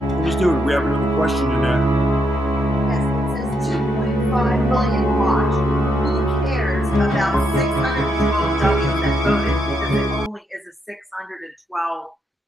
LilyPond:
<<
  \new Staff \with { instrumentName = "Violin section" } { \time 4/4 \key cis \minor \tempo 4 = 70 << { r1 | r1 | <cis''' gis'''>1 | } \\ { r1 | r1 | r4 d'''2. | } >> }
  \new Staff \with { instrumentName = "Grand piano" } { \time 4/4 \key cis \minor r1 | r4. bis''2~ bis''8~ | bis''8 bis''2. r8 | }
  \new Staff \with { instrumentName = "Viola section" } { \clef bass \time 4/4 \key cis \minor << { e'1 | fis'1 | e'1 | } \\ { gis1 | a1 | gis16 e16 cis16 gis16 e16 cis16 gis16 e16 gis16 e16 cis16 gis16 e16 cis16 gis16 r16 | } >> }
  \new Staff \with { instrumentName = "Cello section" } { \clef bass \time 4/4 \key cis \minor cis1 | cis1 | cis16 cis16 cis16 cis16 cis16 cis16 cis16 cis16 cis16 cis16 cis16 cis16 cis16 cis16 cis16 r16 | }
  \new Staff \with { instrumentName = "Double bass section" } { \clef bass \time 4/4 \key cis \minor cis,1 | cis,1 | cis,16 r16 cis,16 r16 cis,16 r16 cis,16 r16 cis,16 r16 cis,16 r16 cis,16 r16 cis,16 r16 | }
  \new Staff \with { instrumentName = "Synth drone" } { \clef bass \time 4/4 \key cis \minor cis,1 | cis,1 | cis,1 | }
>>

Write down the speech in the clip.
and he's doing it. We have another question in there. Yes, it says 2.5 million watch. Who cares about 612 dummies that voted because it only is a 612